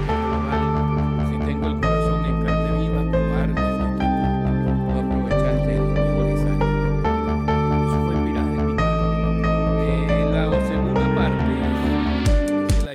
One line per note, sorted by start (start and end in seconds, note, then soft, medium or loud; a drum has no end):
0.00 1.79 D4 medium
0.00 1.79 A4 medium
0.00 0.78 A5 medium
0.00 2.52 D6 medium
0.00 downlifter medium
0.09 1.80 D2 medium
0.09 1.81 D3 medium
0.09 1.81 F#4 medium
0.09 0.34 A4 medium
0.19 4.26 A4 medium
0.52 1.74 A4 medium
1.83 3.54 A1 medium
1.83 3.55 A3 medium
1.83 5.27 C4 medium
1.83 5.27 D#4 medium
1.83 2.39 D#5 loud
2.28 4.26 A5 medium
2.38 3.57 D#6 medium
2.48 3.04 D#5 medium
3.13 3.38 C5 medium
3.57 5.28 C2 medium
3.57 5.29 C3 medium
3.57 6.00 C4 medium
3.57 5.29 G4 medium
3.57 3.81 D#5 medium
4.00 5.22 G5 medium
4.15 7.05 G4 medium
4.35 9.48 D6 medium
5.30 7.02 G1 medium
5.30 7.03 G3 medium
5.30 8.75 D4 medium
5.30 8.75 A4 medium
5.30 7.03 A#4 medium
5.30 5.87 D5 loud
5.96 6.52 D5 medium
6.09 7.74 A5 medium
6.61 6.86 A#4 medium
7.04 8.76 D2 medium
7.04 8.77 D3 medium
7.04 8.77 F#4 medium
7.04 7.29 A4 medium
7.25 10.87 A4 medium
7.48 8.70 A4 medium
8.78 10.50 A1 medium
8.78 10.51 A3 medium
8.78 11.37 C4 medium
8.78 11.37 D#4 medium
8.78 9.35 D#5 loud
8.78 riser medium
9.25 10.52 D#6 medium
9.44 10.00 D#5 medium
9.57 10.87 A5 medium
10.09 10.33 D5 medium
10.52 11.37 C2 medium
10.52 11.38 C3 medium
10.52 11.74 C4 medium
10.52 11.38 G4 medium
10.52 10.77 C5 medium
10.91 12.86 D6 medium
10.96 12.17 A#4 loud
11.39 12.24 D2 medium
11.39 12.25 D3 medium
11.39 12.86 D4 medium
11.39 12.25 D4 medium
11.39 12.25 F#4 medium
11.39 12.25 A5 medium
11.78 12.86 A5 medium
12.26 12.86 G2 medium
12.26 12.86 G3 medium
12.26 12.86 A#3 medium
12.26 12.83 D4 medium
12.26 12.86 G4 medium
12.26 12.86 A4 medium
12.26 12.83 D5 medium
12.26 kick medium
12.26 snare soft
12.26 closed hi-hat medium
12.26 riser medium
12.48 closed hi-hat medium
12.70 kick medium
12.70 snare medium
12.70 closed hi-hat medium
12.80 closed hi-hat soft